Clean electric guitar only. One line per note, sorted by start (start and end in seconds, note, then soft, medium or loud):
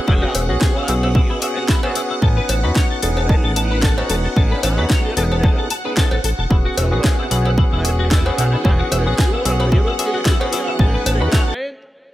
0.07 0.12 E4 medium
0.22 0.31 F#4 loud
0.34 0.39 E5 medium
0.49 0.55 F#4 loud
0.61 0.72 G#4 loud
0.76 0.82 E4 medium
0.88 0.93 E4 loud
1.03 1.07 E4 medium
1.15 1.19 E4 medium
1.30 1.36 E4 medium
1.42 1.46 E5 medium
1.57 1.63 F#4 loud
1.69 1.80 E4 loud
1.83 1.89 E4 medium
1.96 2.00 E4 loud
2.10 2.14 E4 medium
2.22 2.27 A4 medium
2.37 2.46 B4 loud
2.49 2.53 A5 medium
2.64 2.70 B4 loud
2.76 2.87 C#5 loud
2.90 2.96 A4 medium
3.02 3.07 A4 loud
3.17 3.21 A4 medium
3.29 3.34 A4 medium
3.44 3.50 A4 medium
3.56 3.61 A5 medium
3.71 3.77 B4 loud
3.83 3.94 A4 loud
3.98 4.04 A4 medium
4.10 4.14 A4 loud
4.24 4.28 A4 medium
4.37 4.41 A4 medium
4.51 4.60 B4 loud
4.63 4.68 A5 medium
4.78 4.84 B4 loud
4.90 5.01 C#5 medium
5.05 5.11 A4 medium
5.17 5.21 A4 medium
5.32 5.35 A4 medium
5.44 5.48 A4 medium
5.58 5.64 A4 medium
5.71 5.75 A5 medium
5.85 5.91 B4 loud
5.97 6.08 A4 medium
6.12 6.18 A4 medium
6.24 6.28 A4 medium
6.39 6.42 A4 medium
6.51 6.55 E4 medium
6.65 6.74 F#4 loud
6.78 6.82 E5 medium
6.92 6.98 F#4 medium
7.04 7.15 G#4 medium
7.19 7.25 E4 medium
7.31 7.35 E4 loud
7.46 7.49 E4 medium
7.58 7.62 E4 medium
7.73 7.79 E4 medium
7.85 7.89 E5 medium
7.99 8.05 F#4 loud
8.11 8.22 E4 medium
8.26 8.32 E4 medium
8.38 8.42 E4 loud
8.53 8.56 E4 medium
8.65 8.69 E4 medium
8.79 8.89 F#4 loud
8.92 8.96 E5 medium
9.07 9.13 F#4 loud
9.19 9.30 G#4 loud
9.33 9.39 E4 medium
9.45 9.50 E4 loud
9.60 9.64 E4 medium
9.72 9.77 E4 medium
9.87 9.93 E4 medium
9.99 10.03 E5 medium
10.14 10.20 F#4 loud
10.26 10.37 E4 loud
10.41 10.47 E4 medium
10.53 10.57 E4 loud
10.67 10.71 E4 medium
10.80 10.84 A4 medium
10.94 11.03 B4 loud
11.06 11.11 A5 medium
11.21 11.27 B4 loud
11.33 11.44 C#5 loud
11.47 11.53 A4 medium